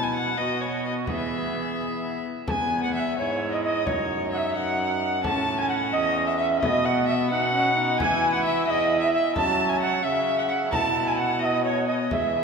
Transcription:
Already playing: trombone B2, viola B3, recorder E4
0.03 violin G#5
0.15 violin F#5
0.37 trombone B2, viola B3, recorder F#4, violin D#5
0.61 violin C#5
0.86 violin D#5
1.07 trombone E3, viola B3, recorder G#4, violin E5, frame drum
2.48 trombone E2, viola B3, violin G#5, recorder G#5 A5, frame drum
2.83 violin F#5, recorder F#5
2.93 violin E5, recorder F#5
2.99 recorder E5
3.17 trombone G#2, viola E4, violin C#5, recorder C#5
3.51 violin D#5, recorder D#5
3.62 violin D#5, recorder D#5
3.86 trombone F#2, viola D#4, violin C#5, recorder C#5, frame drum
4.31 violin E5, recorder F#5
4.37 recorder E5
4.54 trombone F#2, violin F#5, recorder F#5
5.23 trombone A2, viola C#4, violin A5, recorder A5, frame drum
5.58 violin G#5, recorder G#5
5.69 recorder F#5, violin F#5
5.92 trombone E2, recorder D#5, violin D#5
6.26 recorder E5, violin E5
6.38 recorder E5, violin E5
6.60 trombone B2, viola B3, violin D#5, recorder E5, frame drum
6.65 recorder D#5
6.84 violin F#5, recorder F#5
7.06 violin E5, recorder E5
7.30 trombone B2, viola D#4, violin F#5, recorder F#5
7.54 viola C#4
7.76 viola D#4
7.97 trombone E3, viola E4, violin G#5, recorder G#5, frame drum
8.33 violin F#5, recorder F#5
8.43 violin E5, recorder E5
8.66 trombone E2, violin D#5, recorder D#5 E5
9.01 violin E5, recorder E5
9.13 violin E5, recorder E5
9.36 trombone F#3, viola C#4, violin A5, recorder A5, frame drum
9.69 violin G#5, recorder G#5
9.80 violin F#5, recorder F#5
10.02 trombone C#3, viola C#4, violin E5, recorder E5
10.38 violin F#5, recorder F#5
10.48 violin F#5, recorder F#5
10.71 trombone B2, viola E4, violin A5, recorder A5 A#5, frame drum
11.06 violin G#5, recorder G#5
11.17 violin F#5, recorder F#5
11.39 viola B3, violin D#5, recorder E5
11.45 recorder D#5
11.64 violin C#5, recorder C#5
11.87 violin D#5, recorder D#5
12.10 trombone E3, viola G#3, violin E5, recorder E5, frame drum

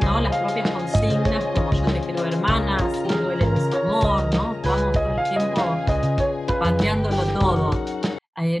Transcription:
Already playing: grand piano G#5
0.00 fingered electric bass C#2, tine electric piano C#3 C#4 F4 C5 D#5, french horn section C#3 C#4 D#4 F4, string section F4 D#5 G#5, glockenspiel C7, kick, closed hi-hat
0.32 grand piano F5, closed hi-hat
0.48 closed hi-hat
0.65 snare
0.79 closed hi-hat
0.94 fingered electric bass G#2, grand piano D#5, kick, closed hi-hat
1.09 tine electric piano C#3 C#4 F4 C5 D#5, fingered electric bass C#3, closed hi-hat
1.24 grand piano C#5, glockenspiel A#6, kick, closed hi-hat
1.41 closed hi-hat
1.55 tine electric piano C#3 C#4 F4 C#5 D#5, muted fingered electric bass stroke, kick, closed hi-hat
1.72 fingered electric bass C#2, kick, closed hi-hat
1.87 snare
2.03 closed hi-hat
2.17 tine electric piano C#3 C#4 F4 C5 F5, closed hi-hat
2.31 closed hi-hat
2.47 fingered electric bass C#2, tine electric piano C#3 C#4 E4 A#4 D#5, string section A#4 A#5, kick, closed hi-hat
2.55 tine electric piano F4
2.78 grand piano F4, kick, closed hi-hat
2.94 closed hi-hat
3.05 grand piano G4, closed hi-hat
3.09 grand piano G#4, glockenspiel F6, snare
3.30 glockenspiel G#6
3.40 fingered electric bass G#2, tine electric piano C#3 C#4 F4 A#4 F5, grand piano A#4, kick, closed hi-hat
3.56 fingered electric bass C#3, closed hi-hat
3.71 grand piano C#5, closed hi-hat
3.88 muted fingered electric bass stroke
4.01 fingered electric bass C#2, grand piano D#5, kick, closed hi-hat
4.18 closed hi-hat
4.32 snare, closed hi-hat
4.63 fingered electric bass C#2, tine electric piano C#3 C#4 F4 B4 C#5, string section G#4 G#5, grand piano B4, glockenspiel G#6, open hi-hat
4.72 tine electric piano D#5
4.78 closed hi-hat
4.94 grand piano D#5, kick, closed hi-hat
5.18 grand piano F5
5.25 closed hi-hat
5.36 grand piano D#5, closed hi-hat
5.41 tine electric piano C#3 C#4 F4 B4 D#5
5.56 grand piano F5, snare, closed hi-hat
5.86 fingered electric bass C#2, tine electric piano C#3 C#4 F4 B4 D5, grand piano D#5, kick, closed hi-hat
5.95 tine electric piano D#5
6.03 fingered electric bass C#3, closed hi-hat
6.18 grand piano C#5, kick, closed hi-hat
6.48 tine electric piano C#3 C#4 F4 B4 F5, grand piano B4, muted fingered electric bass stroke, kick, closed hi-hat
6.65 fingered electric bass F2, closed hi-hat
6.78 fingered electric bass G1, string section G4 G5, snare, closed hi-hat
7.09 tine electric piano G3 D4 E4 A4 B4, grand piano G4, open hi-hat
7.25 snare, closed hi-hat
7.39 fingered electric bass F#1, tine electric piano F#3 C#4 D#4 G#4 A4, string section F#4 F#5, kick, closed hi-hat
7.43 grand piano F#4
7.48 tine electric piano A#4
7.56 closed hi-hat
7.72 kick, closed hi-hat
7.87 closed hi-hat
8.03 snare, closed hi-hat

